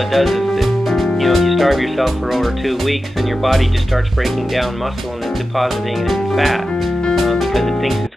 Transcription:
0.00 0.24 G2 medium
0.00 0.12 G#3 medium
0.00 0.13 G#4 medium
0.13 0.25 F3 medium
0.13 0.24 F4 medium
0.13 snare soft
0.25 0.60 G#2 medium
0.25 0.49 G3 medium
0.25 0.46 G4 medium
0.25 brush sweep soft
0.25 kick soft
0.25 snare soft
0.48 0.61 G3 medium
0.48 0.60 G4 medium
0.61 0.96 A#2 medium
0.61 0.85 G4 medium
0.61 kick soft
0.61 snare soft
0.61 hi-hat pedal medium
0.65 0.85 G3 medium
0.86 1.21 F3 medium
0.86 1.32 G#3 medium
0.86 1.32 C4 medium
0.86 1.32 D#4 medium
0.86 1.20 F4 medium
0.86 1.32 G4 medium
0.86 snare soft
0.97 1.33 G#2 medium
0.97 brush sweep soft
0.97 kick soft
0.97 snare soft
1.22 1.57 F3 medium
1.22 1.59 F4 loud
1.34 1.69 F2 medium
1.34 kick soft
1.34 snare medium
1.34 hi-hat pedal medium
1.58 1.66 D#3 medium
1.58 1.64 D#4 medium
1.58 snare soft
1.69 2.06 D#2 medium
1.69 2.26 G#3 soft
1.69 2.26 C4 soft
1.69 2.26 D#4 soft
1.69 2.26 G4 soft
1.69 brush sweep soft
1.69 kick soft
1.69 snare soft
1.74 2.29 D#3 medium
2.06 2.29 C#2 medium
2.06 kick soft
2.06 snare medium
2.06 hi-hat pedal soft
2.30 2.44 C3 medium
2.30 2.44 C4 medium
2.30 muted upright bass stroke soft
2.30 snare soft
2.43 2.65 C2 medium
2.43 2.79 C3 soft
2.43 2.78 C4 medium
2.43 brush sweep soft
2.43 kick soft
2.43 snare soft
2.66 muted upright bass stroke soft
2.79 3.15 G1 medium
2.79 kick soft
2.79 snare medium
2.79 hi-hat pedal medium
3.04 snare soft
3.16 3.51 G#1 medium
3.16 3.72 G#3 medium
3.16 3.72 C4 soft
3.16 3.72 D#4 medium
3.16 3.72 G4 medium
3.16 brush sweep medium
3.16 kick soft
3.16 snare soft
3.52 3.87 F1 medium
3.52 kick soft
3.52 snare medium
3.52 hi-hat pedal medium
3.76 snare soft
3.89 4.11 G#1 medium
3.89 brush sweep soft
3.89 kick soft
3.89 snare soft
4.12 muted upright bass stroke soft
4.12 kick soft
4.25 4.61 A#1 medium
4.25 4.47 G#3 soft
4.25 4.47 C4 medium
4.25 4.47 D#4 soft
4.25 4.47 G4 medium
4.25 kick soft
4.25 snare medium
4.25 hi-hat pedal soft
4.49 snare soft
4.61 4.96 C2 medium
4.61 brush sweep soft
4.61 kick soft
4.61 snare soft
4.97 5.20 D#2 medium
4.97 kick soft
4.97 snare medium
4.97 hi-hat pedal soft
5.21 5.33 G#3 medium
5.21 5.33 C4 medium
5.21 5.33 C#4 medium
5.21 5.34 F4 medium
5.21 muted upright bass stroke soft
5.21 snare soft
5.34 5.70 A#2 medium
5.34 brush sweep soft
5.34 kick soft
5.34 snare soft
5.70 6.06 G#2 medium
5.70 5.94 G#3 medium
5.70 5.93 G#4 medium
5.70 kick soft
5.70 snare medium
5.70 hi-hat pedal medium
5.93 6.07 F3 medium
5.93 6.06 F4 medium
5.93 snare soft
6.07 6.43 G2 medium
6.07 6.31 G3 medium
6.07 6.29 G4 medium
6.07 brush sweep soft
6.07 kick soft
6.07 snare soft
6.30 6.66 G3 medium
6.30 6.43 G#3 medium
6.30 6.43 C4 soft
6.30 6.44 C#4 soft
6.30 6.44 F4 medium
6.30 6.65 G4 medium
6.44 6.79 F2 medium
6.44 kick soft
6.44 snare medium
6.44 hi-hat pedal soft
6.67 7.02 F3 medium
6.67 7.01 F4 medium
6.80 7.16 C#2 medium
6.80 brush sweep soft
6.80 kick soft
6.80 snare soft
7.03 7.39 F3 medium
7.03 7.38 F4 loud
7.16 7.52 C2 medium
7.16 kick soft
7.16 snare medium
7.16 hi-hat pedal medium
7.40 7.54 G3 medium
7.40 7.54 G4 medium
7.40 snare medium
7.52 7.89 A#1 medium
7.52 8.07 G#3 medium
7.52 8.07 C4 soft
7.52 8.07 C#4 soft
7.52 8.07 F4 medium
7.52 8.07 G#4 medium
7.52 brush sweep soft
7.52 kick soft
7.52 snare soft
7.89 8.07 G#1 medium
7.89 kick soft
7.89 snare medium
7.89 hi-hat pedal soft

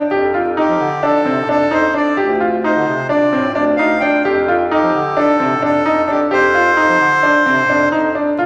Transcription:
0.11 0.65 F2 medium
0.11 2.16 F3 medium
0.11 2.16 D#4 medium
0.11 0.24 G4 medium
0.11 2.16 G4 medium
0.11 2.17 A4 medium
0.34 0.48 F4 medium
0.57 0.84 D#4 medium
0.57 1.06 G4 medium
0.69 0.79 F3 medium
0.80 1.01 D3 medium
1.03 1.16 D4 medium
1.03 1.49 A4 medium
1.25 1.51 C3 medium
1.25 1.39 C4 medium
1.49 1.70 F2 medium
1.49 1.62 D4 medium
1.49 1.73 A4 medium
1.71 1.93 F2 medium
1.71 1.85 D#4 medium
1.71 1.94 C5 medium
1.94 2.08 D4 medium
1.94 2.17 D5 medium
2.17 2.72 D2 medium
2.17 4.23 C3 medium
2.17 4.23 C4 medium
2.17 4.23 F4 medium
2.17 2.31 G4 medium
2.40 2.54 F4 medium
2.64 2.91 D#4 medium
2.64 3.07 C5 medium
2.76 2.87 D3 medium
2.88 3.09 C3 medium
3.09 3.23 D4 medium
3.09 3.52 D5 medium
3.33 3.59 A2 medium
3.33 3.46 C4 medium
3.54 3.78 D2 medium
3.54 3.69 D4 medium
3.54 3.65 D5 medium
3.77 4.00 D2 medium
3.77 3.93 D#4 medium
3.77 4.02 F5 medium
4.00 4.15 D4 medium
4.00 4.23 G5 medium
4.24 4.79 F2 medium
4.24 8.21 F3 medium
4.24 6.29 D#4 medium
4.24 6.29 G4 medium
4.24 4.38 G4 medium
4.24 8.21 A4 medium
4.48 4.62 F4 medium
4.71 4.98 D#4 medium
4.71 5.20 G4 medium
4.82 4.93 F3 medium
4.94 5.15 D3 medium
5.17 5.30 D4 medium
5.17 5.63 A4 medium
5.39 5.64 C3 medium
5.39 5.53 C4 medium
5.62 5.84 F2 medium
5.62 5.76 D4 medium
5.62 6.11 A4 medium
5.86 6.07 F2 medium
5.86 5.99 D#4 medium
6.08 6.21 D4 medium
6.08 6.20 G4 medium
6.31 6.85 F2 medium
6.31 8.21 D#4 medium
6.31 6.44 G4 medium
6.31 7.89 C5 loud
6.54 6.68 F4 medium
6.77 7.04 D#4 medium
6.89 7.00 F3 medium
7.00 7.21 D3 medium
7.23 7.36 D4 medium
7.46 7.71 C3 medium
7.46 7.60 C4 medium
7.69 7.90 F2 medium
7.69 7.83 D4 medium
7.92 8.14 F2 medium
7.92 8.05 D#4 medium
8.15 8.28 D4 medium
8.38 8.46 A#2 loud
8.38 8.46 A#2 medium
8.38 8.46 D3 medium
8.38 8.46 A3 medium
8.38 8.46 F4 medium

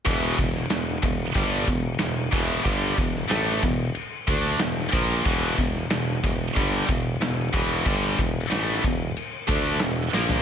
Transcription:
0.05 0.36 E1 loud
0.05 0.37 E2 medium
0.05 0.37 B2 medium
0.05 0.37 E3 loud
0.05 kick loud
0.05 crash medium
0.38 0.68 E1 medium
0.38 0.64 E2 medium
0.38 0.65 B2 medium
0.38 kick medium
0.38 crash medium
0.55 snare soft
0.70 1.01 E1 medium
0.70 0.96 E2 medium
0.70 0.97 B2 medium
0.70 snare loud
0.70 crash medium
1.02 1.33 E1 medium
1.02 1.29 E2 medium
1.02 1.29 B2 medium
1.02 kick loud
1.02 crash medium
1.34 1.65 G1 medium
1.34 1.66 G2 medium
1.34 1.66 D3 loud
1.34 1.67 G3 medium
1.34 kick loud
1.34 crash medium
1.67 1.98 E1 medium
1.67 1.93 E2 medium
1.67 1.93 B2 medium
1.67 kick loud
1.67 crash medium
1.98 2.31 E1 medium
1.98 2.26 E2 medium
1.98 2.26 B2 medium
1.98 snare loud
1.98 crash medium
2.31 2.63 E1 medium
2.31 2.63 E2 medium
2.31 2.63 B2 medium
2.31 2.64 E3 loud
2.31 kick loud
2.31 crash medium
2.63 2.95 G1 loud
2.63 2.95 G2 medium
2.63 2.95 D3 loud
2.63 2.96 G3 loud
2.63 kick loud
2.63 crash medium
2.95 3.28 E1 medium
2.95 3.23 E2 medium
2.95 3.23 B2 medium
2.95 kick loud
2.95 crash medium
3.15 snare soft
3.28 3.60 A1 medium
3.28 3.61 A2 medium
3.28 3.61 E3 loud
3.28 3.61 A3 loud
3.28 snare loud
3.28 crash medium
3.61 3.93 E1 medium
3.61 3.88 E2 medium
3.61 3.88 B2 medium
3.61 kick medium
3.61 crash medium
3.95 crash medium
4.27 4.58 D2 medium
4.27 4.60 D3 medium
4.27 4.60 A3 loud
4.27 4.60 D4 loud
4.27 kick loud
4.27 crash medium
4.59 4.90 E1 medium
4.59 4.87 E2 medium
4.59 4.87 B2 medium
4.59 snare loud
4.59 crash medium
4.92 5.23 A#1 loud
4.92 5.24 A#2 medium
4.92 5.25 F3 medium
4.92 5.25 A#3 loud
4.92 kick loud
4.92 crash medium
5.24 5.56 E1 loud
5.24 5.57 E2 medium
5.24 5.57 B2 loud
5.24 5.58 E3 loud
5.24 kick loud
5.24 crash medium
5.57 5.88 E1 medium
5.57 5.84 E2 medium
5.57 5.84 B2 medium
5.57 kick medium
5.57 crash medium
5.75 snare soft
5.89 6.21 E1 medium
5.89 6.17 E2 medium
5.89 6.17 B2 medium
5.89 snare loud
5.89 crash medium
6.23 6.54 E1 medium
6.23 6.50 E2 medium
6.23 6.50 B2 medium
6.23 kick medium
6.23 crash medium
6.56 6.86 G1 medium
6.56 6.88 G2 medium
6.56 6.88 D3 loud
6.56 6.89 G3 medium
6.56 kick loud
6.56 crash medium
6.88 7.19 E1 medium
6.88 7.15 E2 medium
6.88 7.15 B2 medium
6.88 kick loud
6.88 crash medium
7.20 7.51 E1 medium
7.20 7.47 E2 medium
7.20 7.48 B2 medium
7.20 snare loud
7.20 crash medium
7.53 7.84 E1 medium
7.53 7.85 E2 medium
7.53 7.86 B2 loud
7.53 7.86 E3 loud
7.53 kick loud
7.53 crash medium
7.85 8.16 G1 medium
7.85 8.18 G2 medium
7.85 8.18 D3 loud
7.85 8.19 G3 loud
7.85 kick loud
7.85 crash medium
8.18 8.49 E1 medium
8.18 8.45 E2 medium
8.18 8.45 B2 medium
8.18 kick medium
8.18 crash medium
8.49 8.81 A1 medium
8.49 8.83 A2 loud
8.49 8.83 E3 loud
8.49 8.83 A3 medium
8.49 snare loud
8.49 crash medium
8.84 9.14 E1 medium
8.84 9.10 E2 medium
8.84 9.10 B2 medium
8.84 kick loud
8.84 crash medium
9.17 crash medium
9.48 9.79 D2 medium
9.48 9.80 D3 loud
9.48 9.81 A3 loud
9.48 9.81 D4 medium
9.48 kick loud
9.48 crash medium
9.80 10.11 E1 medium
9.80 10.08 E2 medium
9.80 10.08 B2 medium
9.80 snare loud
9.80 crash medium
10.13 10.42 A#1 medium
10.13 10.42 A#2 medium
10.13 10.42 F3 medium
10.13 10.42 A#3 loud
10.13 snare medium
10.29 floor tom medium

